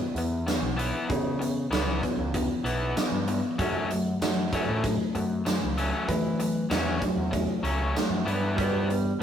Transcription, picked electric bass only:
0.15 0.57 E2 medium
0.61 0.90 B1 medium
1.10 1.66 C#3 medium
1.70 1.99 C#2 medium
2.17 2.46 C#2 medium
2.64 2.92 B1 medium
3.12 3.40 G2 medium
3.59 4.15 F#2 medium
4.21 4.63 F#2 medium
4.69 4.96 A2 medium
5.15 5.57 F#2 medium
5.63 5.91 C#2 medium
6.08 6.65 E3 medium
6.70 6.99 E2 medium
7.16 7.45 E2 medium
7.63 7.92 C#2 medium
8.10 8.25 F#2 medium
8.27 9.11 G2 loud

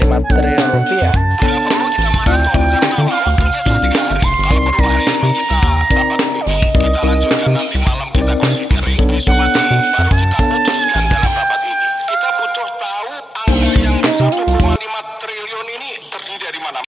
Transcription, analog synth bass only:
0.02 0.23 B1 loud
0.30 0.51 B1 medium
0.58 0.64 B2 soft
0.73 0.83 B2 loud
1.02 1.11 F2 medium
1.14 1.35 F#2 medium
1.98 2.19 A1 medium
2.26 2.47 D2 loud
2.54 2.75 D2 loud
2.82 2.88 D3 soft
2.98 3.07 D3 loud
3.26 3.35 D2 medium
3.38 3.50 D2 medium
3.66 3.78 A2 medium
3.82 3.91 C2 medium
4.11 4.20 G1 medium
4.22 4.34 F1 medium
4.38 4.52 G1 medium
4.51 4.71 C2 medium
4.79 5.00 C2 medium
5.07 5.13 C3 soft
5.23 5.32 C3 loud
5.50 5.60 C2 medium
5.63 5.84 D#2 medium
6.47 6.68 G1 medium
6.75 6.96 C2 loud
7.03 7.24 C2 loud
7.31 7.37 C3 soft
7.46 7.56 C3 loud
7.75 7.84 C2 medium
8.15 8.36 C2 medium
8.43 8.54 C3 loud
8.71 8.83 C2 medium
8.86 8.96 C2 loud
8.99 9.20 B1 loud
9.27 9.48 B1 medium
9.55 9.61 B2 soft
9.71 9.80 B2 loud
9.98 10.08 F2 medium
10.11 10.32 F#2 loud
10.95 11.16 A1 loud
13.48 13.69 C2 loud
13.76 13.97 C2 medium
14.04 14.10 C3 soft
14.20 14.29 C3 medium
14.47 14.57 C2 medium
14.60 14.76 D#2 loud

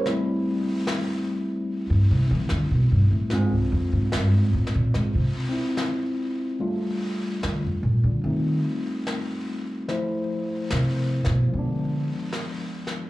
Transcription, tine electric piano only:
0.00 0.15 C#5 soft
0.07 3.31 G3 soft
0.07 3.32 A3 soft
0.07 3.31 C4 soft
0.07 3.32 E4 soft
3.32 6.61 G#3 soft
3.32 5.48 C4 soft
3.32 6.60 D4 soft
3.32 6.60 F4 soft
5.49 6.60 C4 soft
5.49 6.61 E4 soft
6.59 9.89 G3 soft
6.59 8.23 A3 soft
6.59 9.89 D4 soft
6.59 9.89 F4 soft
8.25 9.88 A3 soft
8.25 9.90 C4 soft
8.25 9.90 D#4 soft
9.89 11.46 F3 soft
9.89 11.52 A3 soft
9.89 11.52 E4 soft
9.89 11.52 C5 soft
11.48 13.09 F3 soft
11.52 13.09 G#3 soft
11.52 13.09 B3 soft
11.59 13.09 D4 soft

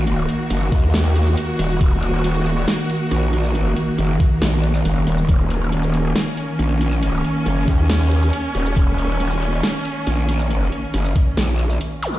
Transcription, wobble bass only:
0.00 0.27 A#1 loud
0.50 0.70 F#1 loud
0.72 1.36 D#2 loud
1.59 1.79 D#1 loud
1.81 2.66 D#1 medium
3.11 3.75 A#1 medium
3.98 4.18 F#1 medium
4.42 4.83 A#1 loud
4.85 5.05 F#1 loud
5.07 5.27 D#1 loud
5.29 6.14 D#1 loud
6.59 7.23 A#1 loud
7.46 7.66 F#1 loud
7.68 8.31 D#2 loud
8.55 8.75 D#1 loud
8.76 9.62 D#1 loud
10.07 10.70 A#1 medium
10.94 11.14 F#1 loud
11.37 11.79 A#1 loud

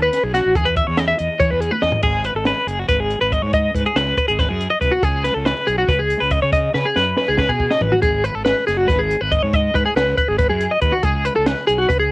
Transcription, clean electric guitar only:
0.02 0.23 B4 medium
0.23 0.33 G#4 medium
0.34 0.55 F#4 medium
0.55 0.66 G#4 medium
0.65 0.76 B4 medium
0.77 0.87 E5 medium
0.87 0.98 C#5 medium
0.98 1.07 D#5 medium
1.08 1.18 E5 medium
1.18 1.40 D#5 medium
1.40 1.50 C#5 medium
1.50 1.61 B4 medium
1.61 1.71 G#4 medium
1.71 1.82 B4 medium
1.82 2.03 D#5 medium
2.03 2.25 G#4 medium
2.25 2.36 B4 medium
2.36 2.46 A4 medium
2.46 2.67 B4 medium
2.67 2.79 G#4 medium
2.79 2.88 F#4 medium
2.88 3.00 B4 medium
3.00 3.20 G#4 medium
3.21 3.32 B4 medium
3.32 3.42 D#5 medium
3.42 3.53 C#5 medium
3.54 3.75 D#5 medium
3.75 3.85 B4 medium
3.86 3.96 G#4 medium
3.96 4.17 B4 medium
4.18 4.28 B4 medium
4.28 4.39 G#4 medium
4.39 4.49 B4 medium
4.49 4.70 G#4 medium
4.71 4.81 D#5 medium
4.81 4.92 B4 medium
4.92 5.03 F#4 medium
5.03 5.25 G#4 medium
5.25 5.35 B4 medium
5.35 5.45 A4 medium
5.45 5.67 B4 medium
5.67 5.78 G#4 medium
5.78 5.89 F#4 medium
5.89 6.00 B4 medium
5.99 6.21 G#4 medium
6.21 6.32 B4 medium
6.32 6.42 D#5 medium
6.42 6.53 C#5 medium
6.53 6.74 D#5 medium
6.75 6.85 B4 medium
6.86 6.96 G#4 medium
6.96 7.16 B4 medium
7.18 7.28 B4 medium
7.28 7.39 G#4 medium
7.39 7.50 B4 medium
7.49 7.71 G#4 medium
7.71 7.82 D#5 medium
7.82 7.93 B4 medium
7.92 8.02 F#4 medium
8.02 8.24 G#4 medium
8.24 8.35 B4 medium
8.35 8.44 A4 medium
8.45 8.66 B4 medium
8.67 8.77 G#4 medium
8.77 8.89 F#4 medium
8.88 8.99 B4 medium
8.99 9.21 G#4 medium
9.21 9.32 B4 medium
9.32 9.43 D#5 medium
9.43 9.54 C#5 medium
9.54 9.75 D#5 medium
9.75 9.85 B4 medium
9.85 9.96 G#4 medium
9.96 10.16 B4 medium
10.18 10.29 B4 medium
10.29 10.38 G#4 medium
10.39 10.49 B4 medium
10.50 10.71 G#4 medium
10.71 10.81 D#5 medium
10.82 10.93 B4 medium
10.92 11.03 F#4 medium
11.03 11.25 G#4 medium
11.25 11.35 B4 medium
11.36 11.46 A4 medium
11.46 11.67 B4 medium
11.67 11.78 G#4 medium
11.78 11.89 F#4 medium
11.89 11.99 B4 medium
12.00 12.11 G#4 medium

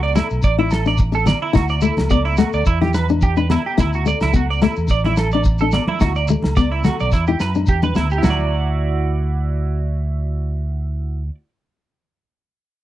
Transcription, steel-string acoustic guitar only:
0.16 0.38 A3 medium
0.59 0.80 E4 medium
0.86 1.08 D4 medium
1.12 1.23 D4 medium
1.26 1.48 B3 medium
1.53 1.76 E4 medium
1.82 2.04 A3 medium
2.10 2.32 B3 medium
2.38 2.60 A3 medium
2.81 3.03 E4 medium
3.10 3.31 D4 medium
3.37 3.47 D4 medium
3.50 3.72 B3 medium
3.78 4.00 E4 medium
4.06 4.28 A3 medium
4.33 4.55 B3 medium
4.62 4.84 A3 medium
5.06 5.27 E4 medium
5.35 5.55 D4 medium
5.62 5.71 D4 medium
5.74 5.96 B3 medium
6.02 6.23 E4 medium
6.30 6.51 A3 medium
6.57 6.79 B3 medium
6.85 7.06 A3 medium
7.28 7.50 E4 medium
7.56 7.77 D4 medium
7.83 7.93 D4 medium
7.96 8.18 B3 medium
8.23 muted steel-string acoustic guitar stroke medium

